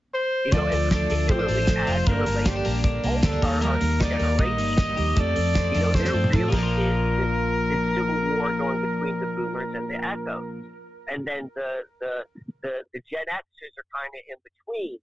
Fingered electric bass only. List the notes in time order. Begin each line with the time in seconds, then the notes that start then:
0.52 D2
0.72 D2
1.10 D2
1.29 A1
1.49 A1
1.88 F1
2.07 G1
2.26 G1
2.66 A#1
3.04 C2
3.23 D2
3.43 D#2
3.81 D#2
4.20 D#2
4.39 A#1
4.59 G1
4.98 D#2
5.17 F2
5.37 F2
5.75 F2
6.14 G2
6.34 A2
6.53 A#1